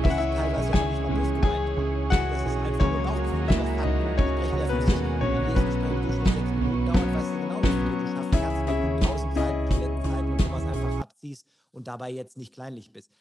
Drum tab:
CC |----------------|----------------|--------x---x---|----------------|
RD |x-xxx-x-x-x-x-x-|x-xxxxx-x-x-x-x-|x-x-x-x---------|----------------|
HH |----------------|----------------|----------------|xxx-x-x-x-x-x-xx|
SD |----o-------o---|----o-------o---|----o---o---o---|----o-------o---|
FT |------o---------|------o-------o-|------o---------|------o------o--|
BD |o---o---o---o---|o---o---o---o---|o---o---o---o---|o---o---o---o---|